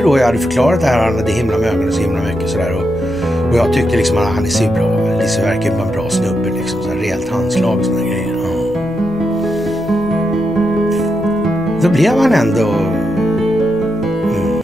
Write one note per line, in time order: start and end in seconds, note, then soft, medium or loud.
0.00 0.57 E2 soft
0.00 0.51 B2 soft
0.00 0.14 G#4 soft
0.00 0.61 B4 soft
0.15 0.61 G#4 soft
0.36 0.61 B3 soft
0.59 1.89 E2 soft
0.80 1.82 E3 soft
1.05 1.47 A4 soft
1.26 1.63 C#5 medium
1.48 2.35 A4 soft
1.71 2.69 C#4 soft
1.92 3.18 E2 soft
2.14 3.11 E3 soft
2.36 2.78 A4 soft
2.57 3.22 C#5 soft
2.79 3.22 A4 soft
3.02 3.23 C#4 soft
3.22 4.49 E2 medium
3.43 4.42 B2 soft
3.64 4.08 G#4 soft
3.87 4.23 B4 medium
4.10 4.53 G#4 soft
4.32 4.53 B3 soft
4.54 5.85 A2 medium
4.75 5.77 E3 soft
4.98 5.41 E4 soft
5.19 5.56 C#5 medium
5.42 5.89 E4 soft
5.65 5.89 C#4 soft
5.88 7.28 B2 medium
6.12 7.20 F#3 soft
6.36 6.83 D#4 soft
6.60 6.99 B4 medium
6.84 7.78 D#4 soft
7.08 8.14 B3 soft
7.31 8.70 B2 soft
7.55 8.63 F#3 soft
7.79 8.25 D#4 soft
8.03 8.75 B4 soft
8.26 8.75 D#4 soft
8.51 8.75 B3 soft
8.75 10.08 E3 soft
8.97 9.87 G#3 soft
9.20 9.65 E4 soft
9.43 9.81 G#4 medium
9.66 10.32 E4 soft
9.88 10.54 G#3 soft
10.11 11.42 E3 soft
10.33 10.98 E4 soft
10.55 11.22 G#3 soft
10.76 11.46 G#4 soft
10.99 11.46 E4 soft
11.23 11.46 G#3 soft
11.44 12.70 E3 medium
11.66 12.51 A3 soft
11.89 12.30 C#4 soft
12.10 12.44 A4 medium
12.31 12.92 C#4 soft
12.52 13.15 A3 soft
12.72 14.00 E3 medium
12.93 13.58 C#4 soft
13.17 13.80 A3 medium
13.38 14.04 A4 medium
13.60 14.04 C#4 medium
13.81 14.04 A3 medium
14.03 14.61 E3 medium
14.23 14.61 G#3 medium
14.45 14.61 B3 medium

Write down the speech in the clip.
då jag hade förklarat det här, han hade himla med ögonen så himla mycket sådär. Och, och jag tyckte liksom att han ser bra, det verkar ju vara en bra snubbe liksom. Så här, rejält handslag och sådana grejer. Ja. Då blev han ändå mm,